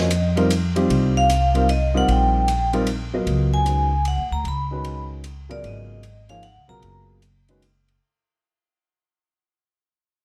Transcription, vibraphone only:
Already playing: D#5
1.17 F5
1.70 D#5
1.97 F#5
2.11 G5
3.54 G#5
4.08 F#5
4.32 A#5
4.48 B5
5.51 D5
5.66 D#5
6.30 F5
6.43 F#5
6.69 A#5

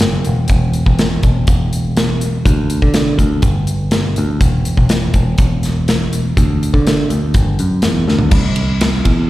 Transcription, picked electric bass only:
0.01 F#1
0.27 E1
0.50 E1
0.86 E1
1.23 E1
1.48 E1
2.45 D2
2.82 D3
3.18 D2
3.42 G1
4.18 D2
4.41 E1
4.77 E1
5.14 E1
5.38 E1
6.37 D2
6.74 D3
7.10 D2
7.35 G1
7.60 F#2
7.85 E2
8.08 D2
8.31 C2
9.05 E2

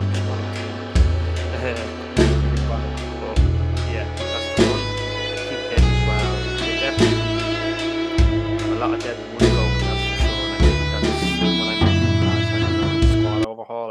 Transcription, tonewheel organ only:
Already playing: B3 C#4 G4 A4
3.36 G#3 D4 E4 F#4
8.18 F3 A3 G4 D#5
8.57 G#3 D4 E4 F#5
13.04 A3 B3 C#4 G4

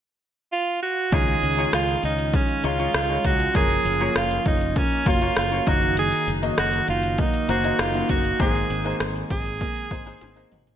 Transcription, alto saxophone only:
0.52 F4
0.83 F#4
1.14 G#4
1.74 F4
2.05 D#4
2.35 C#4
2.65 F4
2.95 F4
3.26 F#4
3.56 G#4
4.17 F4
4.47 D#4
4.77 C#4
5.08 F4
5.38 F4
5.68 F#4
5.99 G#4
6.59 F#4
6.89 F4
7.20 D#4
7.50 F#4
7.81 F4
8.10 F#4
8.41 G#4
9.31 G#4

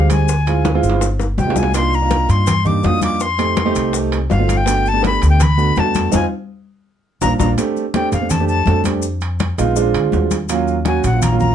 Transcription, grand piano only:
Already playing: G#3 C4 D#4 G4
0.47 G#3 C4 E4 F4
0.75 G#3 C4 E4 F4
1.47 G#3 B3 D4 F4
1.74 A#3 D4 D#4 F4
2.02 A#3 D4 D#4 F4
2.65 A#3 D4 D#4 G4
2.83 A#3 D4 D#4 F4
3.38 A3 C4 D#4 G4
3.65 A3 C4 D#4 G4
4.39 A3 C4 D#4 F4
4.66 A3 B3 D4 F#4
4.93 A3 B3 D4 G4
5.58 A3 B3 D4 F#4
5.77 A3 B3 D4 F#4
6.12 C4 D#4 F4
7.21 A#3 D4 F4
7.39 A#3 D4 F4
7.58 A3 C4 D4 G4
7.94 A3 C4 D4 G4
8.21 A3 C4 D4 G4
8.40 A3 C4 D4 G4
8.67 A3 C4 D4 A4
8.85 A3 C4 D4 G4
9.58 G#3 B3 D#4 F4
9.76 G#3 C4 D4 F4
10.50 F#3 A#3 C#4 F4
10.87 F#3 A#3 C#4 F#4
11.13 F#3 A#3 C#4 F4
11.32 F#3 A#3 C#4 F4

